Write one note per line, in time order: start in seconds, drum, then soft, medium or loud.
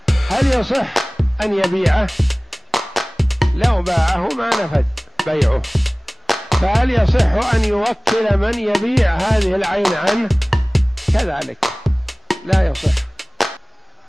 0.08 kick loud
0.08 closed hi-hat medium
0.08 crash loud
0.31 open hi-hat medium
0.42 kick medium
0.52 closed hi-hat medium
0.75 closed hi-hat medium
0.97 clap loud
0.97 closed hi-hat medium
1.19 kick medium
1.42 closed hi-hat medium
1.64 cross-stick medium
1.64 closed hi-hat medium
1.86 kick loud
1.86 closed hi-hat medium
2.08 open hi-hat medium
2.19 kick medium
2.30 closed hi-hat medium
2.53 closed hi-hat medium
2.75 clap loud
2.75 closed hi-hat medium
2.97 clap medium
2.97 closed hi-hat medium
3.19 kick loud
3.19 closed hi-hat medium
3.31 closed hi-hat medium
3.42 kick loud
3.42 cross-stick medium
3.64 kick loud
3.64 closed hi-hat medium
3.86 open hi-hat medium
3.97 kick medium
4.08 closed hi-hat medium
4.31 closed hi-hat medium
4.53 clap loud
4.53 closed hi-hat medium
4.75 kick medium
4.97 closed hi-hat medium
5.19 cross-stick loud
5.19 closed hi-hat medium
5.42 kick loud
5.42 closed hi-hat medium
5.64 open hi-hat medium
5.75 kick medium
5.86 closed hi-hat medium
6.08 closed hi-hat medium
6.30 clap loud
6.30 closed hi-hat medium
6.52 kick medium
6.52 clap medium
6.52 closed hi-hat medium
6.75 kick loud
6.75 closed hi-hat medium
6.97 kick loud
7.08 kick loud
7.19 kick loud
7.19 closed hi-hat medium
7.42 open hi-hat medium
7.53 kick medium
7.64 closed hi-hat medium
7.86 closed hi-hat medium
8.08 clap loud
8.08 closed hi-hat medium
8.31 kick medium
8.53 closed hi-hat medium
8.75 cross-stick medium
8.75 closed hi-hat medium
8.97 kick loud
8.97 closed hi-hat medium
9.20 open hi-hat medium
9.31 kick medium
9.41 closed hi-hat medium
9.64 closed hi-hat medium
9.86 clap loud
9.86 closed hi-hat medium
10.08 clap loud
10.08 closed hi-hat medium
10.31 kick loud
10.31 closed hi-hat soft
10.42 closed hi-hat medium
10.53 kick loud
10.53 cross-stick medium
10.75 kick loud
10.75 closed hi-hat medium
10.97 open hi-hat medium
11.08 kick medium
11.19 closed hi-hat medium
11.42 closed hi-hat medium
11.64 clap loud
11.64 closed hi-hat medium
11.86 kick medium
12.09 closed hi-hat medium
12.30 cross-stick medium
12.30 closed hi-hat medium
12.53 kick loud
12.53 closed hi-hat medium
12.75 open hi-hat medium
12.86 kick medium
12.97 closed hi-hat medium
13.19 closed hi-hat medium
13.42 clap loud
13.42 closed hi-hat medium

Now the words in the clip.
هل يصح أن يبيعه؟ لو باعه ما نفذ بيعه. فهل يصح أن يوكل من يبيع هذه العين عنه؟ كذلك. لا يصح.